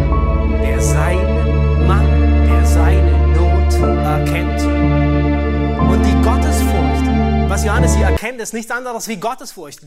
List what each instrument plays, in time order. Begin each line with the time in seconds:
Already playing: double bass section D2, sub bass D2, cello section E4, violin section A4 C#5 C#6, ambient pad A4 C#5 E5, viola section A4, impact
0.12 cello section D3, grand piano C#6
0.46 cello section D4, violin section E6
0.81 cello section D3
1.14 cello section D3, violin section G#6
1.47 cello section D3
1.80 cello section D3 D4, french horn section A#3 F4, ambient pad F4 A#4 F5, viola section A#4, violin section D5 F5
2.14 cello section D3
2.47 cello section D4, grand piano F5 D6
2.81 cello section D3
2.86 violin section G6
3.14 cello section D3 F4
3.47 cello section D3
3.80 double bass section D2, cello section D3 D4, french horn section A3 F4, viola section A4, grand piano D5 E6, ambient pad A5, violin section D6
4.14 cello section D3
4.47 cello section D4, violin section A6
4.80 cello section D3
5.13 cello section D3
5.46 cello section D3
5.78 sub bass D2, cello section D3 C4, french horn section A3 F4, ambient pad G4, violin section F5 G5, grand piano C6
6.13 cello section D3
6.45 cello section D4
6.78 cello section D3
7.11 cello section D3 A3
7.45 cello section D3
7.74 double bass section D2, cello section D3 E4, ambient pad E4 C#5, violin section C#5 A5 C#6 E6 G#6
7.78 french horn section E3 C#5, viola section A3
8.08 cello section D3, grand piano A#4